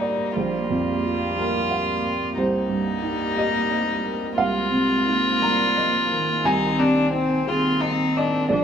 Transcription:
Already playing: C2 G2 G3 A#3 D#4 G4 C5 D#5
0.01 A#4 D5
0.35 A#1 F4 C5 F5
0.70 F2
1.03 F4
1.37 G4 A#4
1.71 F5
2.04 A#4
2.35 C2 G3 A#3 D#4 C5
2.68 G2
3.02 D#4
3.35 G4 D#5
3.71 D#5
4.03 A#4
4.36 C2 G#3 A#3 F4 F5 G#5
4.71 C3
5.07 D#4
5.42 G3 A#4 A#5
5.77 F3 D#5
6.12 D#3 A#4
6.44 C2 C4 D#4 G#5
6.79 C3 D4
7.12 C4 D#4
7.47 D#3 C4 F4 G#4
7.81 D#4 D#5
8.16 D4 A#4 D#5
8.49 A#1 F3 D4 D5

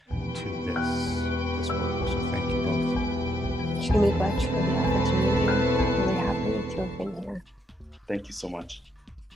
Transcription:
0.09 E1 E2 B3 G4 B4 G5 B5 C#6, taiko
0.43 E2
0.74 E3 G5 F#6
1.06 E2, taiko
1.38 E2 D6
1.69 E3 E6
2.01 E2, taiko
2.33 E2
2.48 taiko
2.64 E3
2.96 E2, taiko
3.28 E2
3.43 taiko
3.60 E3
3.89 E1 E2 C4 A4 B4 A5 C7, taiko
4.22 E2
4.38 taiko
4.54 E3 C#6
4.85 E2, taiko
5.17 E2
5.32 taiko
5.48 E3 F#6
5.79 E2, taiko
6.11 E2
6.27 taiko
6.43 E3, taiko low-mid
6.74 E2, taiko
7.06 E2 E6
7.21 taiko
7.39 E3

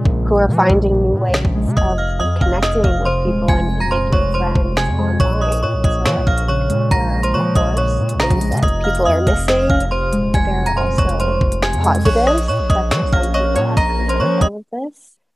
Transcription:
Already playing: A#2 C#3 G#3
0.05 A#1 A#2, kick
0.27 A#2
0.48 A#2 F3
0.70 A#1 A#2, kick
0.91 A#2
1.12 A#2
1.28 A#1
1.34 C#3, finger snap, snare
1.45 A#1, kick
1.55 G#3
1.66 C#3
1.77 F1 F2 D#5 D#6, kick
1.98 F2 F5 F6
2.20 F2 D#5 D#6
2.41 F1 F2 F5 F6, kick
2.63 F2 D#5 D#6, finger snap, snare
2.84 F1 F2 F5 F6, kick
3.05 C3 C5 C6
3.27 D#1 G#3
3.48 F1 F2 G#5 G#6, kick
3.70 F2
3.80 D#1 A#5 A#6
3.91 F2 C5 C6
4.12 F1 F2 C#5 C#6, kick
4.34 F2 C5 C6
4.55 F1 F2, kick
4.77 C3 G#5 G#6, finger snap, snare
4.88 F2
4.98 G#3
5.20 A#1 A#2 C#5 C#6, kick, closed hi-hat
5.41 A#2 D#5 D#6
5.52 closed hi-hat
5.63 A#2 C#5 C#6
5.73 A#1
5.84 A#1 A#2 D#5 D#6, kick, closed hi-hat
6.05 A#2 F3 C#5 C#6, finger snap, snare, closed hi-hat
6.16 A#1
6.27 A#1 A#2 F5 F6, kick
6.38 closed hi-hat
6.48 C#3 C#5 C#6
6.70 A#2 G#3, closed hi-hat
6.91 A#1 A#2 A#5 A#6, kick, closed hi-hat
7.13 A#2
7.23 C5 C6, closed hi-hat
7.34 A#2 F3 C#5 C#6
7.55 A#1 A#2 D#5 D#6, kick, closed hi-hat
7.77 A#2 C#5 C#6, closed hi-hat
7.98 A#2
8.09 closed hi-hat
8.14 A#1
8.20 C#3 A#5 A#6, finger snap, snare
8.30 A#1, kick, closed hi-hat
8.41 G#3, closed hi-hat
8.52 C#3, closed hi-hat
8.57 closed hi-hat
8.62 F1 F2 D#5 D#6, kick, closed hi-hat
8.68 closed hi-hat
8.84 F2 F5 F6
8.95 closed hi-hat
9.05 F2 D#5 D#6
9.27 F1 F2 F5 F6, kick, closed hi-hat
9.48 F2 D#5 D#6, finger snap, snare, closed hi-hat
9.70 F1 F2 F5 F6, kick
9.80 closed hi-hat
9.91 C3 C5 C6
10.13 D#1 G#3, closed hi-hat
10.34 F1 F2 G#5 G#6, kick, closed hi-hat
10.55 F2
10.66 D#1 A#5 A#6, closed hi-hat
10.77 F2 C5 C6
10.98 F1 F2 C#5 C#6, kick, closed hi-hat
11.09 closed hi-hat
11.20 F2 C5 C6, closed hi-hat
11.41 F1 F2, kick
11.52 closed hi-hat
11.62 C3 G#5 G#6, finger snap, snare
11.73 F2, closed hi-hat
11.84 G#3, closed hi-hat
11.95 closed hi-hat
12.05 A#1 A#3 C#4 G#4 C#5 C#6, kick, closed hi-hat, crash
12.27 D#5 D#6, cross-stick
12.38 closed hi-hat
12.48 A#2 C#5 C#6
12.59 A#1
12.70 A#1 D#5 D#6, kick, closed hi-hat
12.91 F3 C#5 C#6, finger snap, snare, closed hi-hat
13.02 A#1
13.13 A#1 F5 F6, kick
13.23 closed hi-hat
13.34 C#5 D#5 C#6
13.56 A#2 C#5, closed hi-hat
13.77 A#1 D#5 A#5 A#6, kick, closed hi-hat
14.09 C5 C6, closed hi-hat
14.20 F3 C#5 C#6
14.41 A#1 D#5 D#6, kick, closed hi-hat

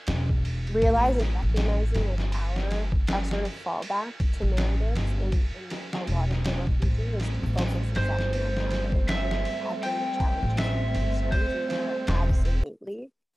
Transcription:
0.07 E1, snare, ride
0.29 kick
0.45 ride
0.67 ride
0.82 A1, kick, ride
1.20 snare, ride
1.43 A1
1.56 snare, ride
1.95 G1, snare, ride
2.18 snare
2.32 ride
2.56 snare
2.71 snare, ride
2.92 kick
3.07 snare, ride
3.31 snare
3.45 ride
3.82 ride
4.20 kick, ride
4.42 A1
4.57 snare, ride
4.95 G1, snare, ride
5.32 kick, ride
5.70 snare, ride
5.93 snare
6.07 E1, ride
6.31 snare
6.45 snare, ride
6.67 kick
6.82 A1 G3 A3 C4, kick, ride
7.20 snare, ride
7.43 A1
7.58 snare, ride
7.95 G1 C5, snare, ride
8.19 snare
8.33 ride
8.57 snare
8.71 snare, ride
8.92 kick
9.08 E5, snare, ride
9.31 snare
9.45 ride
9.83 G5, ride
10.20 kick, ride
10.43 A1
10.57 E5, snare, ride
10.95 G1, ride
11.32 C5, kick, ride
11.70 snare, ride
12.07 E1, snare, ride
12.29 kick
12.45 ride

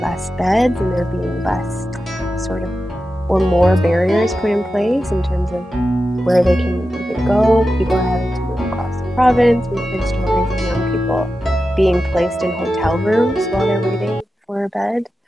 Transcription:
Already playing: F#4
0.05 F#1 F#2
0.51 E4
0.75 B1 F#2
1.22 E4
1.48 A#1 F#2
1.94 C#4
2.06 E4
2.19 G#1 F#2 E4
2.65 A#3
2.90 C#2 F#2
3.36 A#4
3.40 C#4
3.61 F#2 D#4
3.85 F#4
4.06 C#4 F#4
4.30 E2 F#2
4.78 C#4
5.01 C#2 F#2 C#4
5.47 A#3, muted upright bass stroke
5.72 B1 B2
6.18 B4
6.42 D#2 B2
6.46 C#5
6.90 F#4 C#5
7.14 C#2 B2
7.19 B4
7.43 A4
7.61 D#4
7.67 B4
7.86 B1 A2
7.90 F#4
8.32 G#2
8.57 F#1 F#2 A#3 C#4 E4 F#4
9.04 F#4
9.28 E1 F#2 C#5
9.74 E4 C#5
9.98 G#1 F#2 C#5
10.26 A4
10.44 C#4
10.50 C#5
10.58 E4
10.70 A#1 F#2
10.75 E4
11.17 C#4
11.41 C#2 F#2
11.46 E5
11.89 E4
11.93 C#5
12.12 E2 F#2
12.17 E5
12.41 C#5
12.59 E4
12.65 A4
12.82 F#2 G#2
12.90 C#5
13.12 A4
13.29 E4, muted upright bass stroke
13.35 F#4
13.53 F#2 A#2
13.60 A4
13.83 F#4
14.00 E4
14.07 C#4

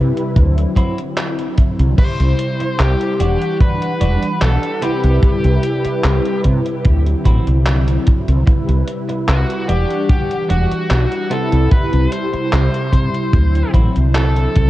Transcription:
Already playing: C3 G3 E4 B4
0.17 muted clean electric guitar stroke, closed hi-hat
0.34 D2 D3 F#3 C4 E4, kick, closed hi-hat
0.58 closed hi-hat
0.76 F#3 C4 E4, kick, closed hi-hat
0.98 closed hi-hat
1.17 muted clean electric guitar stroke, clap, closed hi-hat
1.38 muted clean electric guitar stroke, closed hi-hat
1.58 kick, closed hi-hat
1.79 C2, closed hi-hat
1.97 C3 G3 E4 C5, muted clean electric guitar stroke, kick, closed hi-hat, crash
2.20 C2, muted clean electric guitar stroke, closed hi-hat
2.39 closed hi-hat
2.60 muted clean electric guitar stroke, closed hi-hat
2.79 C2 G4, clap, closed hi-hat
3.01 closed hi-hat
3.18 E1 E3 G3 D4 F#4 F#5, closed hi-hat
3.42 closed hi-hat
3.60 B4, kick, closed hi-hat
3.82 closed hi-hat
4.01 E1 G3 D4 F#4, closed hi-hat
4.23 closed hi-hat
4.41 B1 A4, muted clean electric guitar stroke, clap, closed hi-hat
4.63 muted clean electric guitar stroke, closed hi-hat
4.80 C3 G3 B3 C4 E4 G4 B4, closed hi-hat
5.04 C2, closed hi-hat
5.23 kick, closed hi-hat
5.44 C2, muted clean electric guitar stroke, closed hi-hat
5.63 closed hi-hat
5.84 muted clean electric guitar stroke, muted fretless electric bass stroke, closed hi-hat
6.04 C2, muted clean electric guitar stroke, clap, closed hi-hat
6.25 closed hi-hat
6.44 C3, muted clean electric guitar stroke, kick, closed hi-hat
6.66 muted clean electric guitar stroke, closed hi-hat
6.83 D2 D3 F#3 C4 E4, kick, closed hi-hat
7.07 closed hi-hat
7.25 A1 F#3 C4 E4, kick, closed hi-hat
7.47 C2, closed hi-hat
7.66 muted clean electric guitar stroke, clap, closed hi-hat
7.87 muted clean electric guitar stroke, closed hi-hat
8.07 kick, closed hi-hat
8.28 C2, closed hi-hat
8.46 C3 G3 E4 B4, muted clean electric guitar stroke, kick, closed hi-hat
8.68 C2, muted clean electric guitar stroke, closed hi-hat
8.88 closed hi-hat
9.09 muted clean electric guitar stroke, closed hi-hat
9.28 C2 F#4, muted clean electric guitar stroke, clap, closed hi-hat
9.50 closed hi-hat
9.67 E1 E3 G3 D4 F#4 G4 F#5, closed hi-hat
9.90 closed hi-hat
10.09 G4, kick, closed hi-hat
10.31 closed hi-hat
10.49 E1 G3 D4 F#4, closed hi-hat
10.71 muted fretless electric bass stroke, closed hi-hat
10.90 B1, muted clean electric guitar stroke, clap, closed hi-hat
11.11 muted clean electric guitar stroke, closed hi-hat
11.29 C3 G3 B3 C4 E4 G4 A4, closed hi-hat
11.52 C2, closed hi-hat
11.71 B4, kick, closed hi-hat
11.93 C2, muted clean electric guitar stroke, closed hi-hat
12.12 C5, closed hi-hat
12.33 muted clean electric guitar stroke, muted fretless electric bass stroke, closed hi-hat
12.53 C2, clap, closed hi-hat
12.74 closed hi-hat
12.92 C3, muted clean electric guitar stroke, kick, closed hi-hat
13.14 muted clean electric guitar stroke, closed hi-hat
13.32 D2 D3 F#3 C4 E4, kick, closed hi-hat
13.55 closed hi-hat
13.73 A1 F#3 C4 E4, kick, closed hi-hat
13.96 C2, closed hi-hat
14.14 A4, muted clean electric guitar stroke, clap, closed hi-hat
14.36 muted clean electric guitar stroke, closed hi-hat
14.55 C2, kick, closed hi-hat

